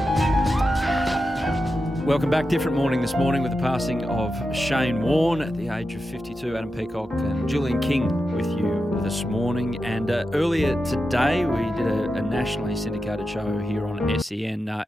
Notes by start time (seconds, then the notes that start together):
Already playing: G#1 G5
0.07 D#3 G#5
0.20 A#5
0.33 C4 G#5
0.61 D#4 G5
0.88 C4 F5
1.14 D#4 G5
1.44 A1 F#5
1.73 D#3
2.00 C4
2.26 D#4 A4
2.55 C4 A#4
2.83 D#4 C5
3.14 A#1 F5
3.47 F3
3.77 A#3 D4 D#5
4.09 C2 F5
4.41 D#3 D#5
4.57 D5
4.73 G3 C4 C5
5.06 A#1 D5
5.45 F3
5.81 A#3
6.14 F4
6.48 A#3
6.81 F4
7.10 D#2 C4
7.41 A#3 G4
7.71 C4 A#4 D#5
8.01 F2 D4
8.32 A#3 G#4
8.63 G#3 G#4 D5
8.92 G1 G3
9.24 G2
9.51 A#4
9.80 G4
10.08 G2
10.37 G4
10.59 F1
10.63 D4
10.90 C4 G#4
11.19 D4 C5 F5
11.49 G1 E4
11.77 C4 A#4
12.05 A#3 A#4 E5
12.33 G#1 G#3
12.64 G#2
12.91 C5
13.19 G#4
13.46 G#2
13.74 G#4
14.00 D#2 A#3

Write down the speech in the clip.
Welcome back. Different morning this morning with the passing of Shane Warne at the age of 52. Adam Peacock and Julian King with you this morning. And uh, earlier today, we did a, a nationally syndicated show here on SEN uh,